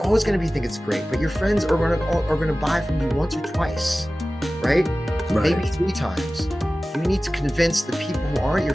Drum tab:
HH |x-------x---x---x---x---x---x-x-|--------------------------------|x-------x---x---x---x---x---x-x-|x-------x---x---xxxxx-x-x---o---|
SD |----------------o-------------r-|----------------o-------------r-|----------------o-------------r-|----------------o-------------r-|
BD |o-------------------o---o---o---|------o-------------o---o-------|o-------------------o---o---o---|------o-------------o---o-------|

HH |x-------x---x---x---x---x---x-x-|
SD |----------------o-------------r-|
BD |o-------------------o---o---o---|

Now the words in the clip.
always going to be think it's great but your friends are going to are going to buy from you once or twice right? Right. maybe three times. You need to convince the people who aren't your